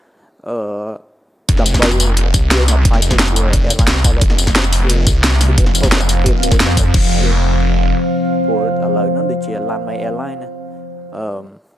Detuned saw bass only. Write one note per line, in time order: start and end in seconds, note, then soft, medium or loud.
1.49 2.33 F1 medium
2.34 2.84 C2 loud
2.85 3.69 F1 loud
3.87 4.20 C2 medium
4.21 5.05 F1 loud
5.07 5.56 C2 loud
5.58 6.08 F1 loud
6.09 6.59 F1 loud
6.60 6.93 F2 medium
6.94 7.92 F1 loud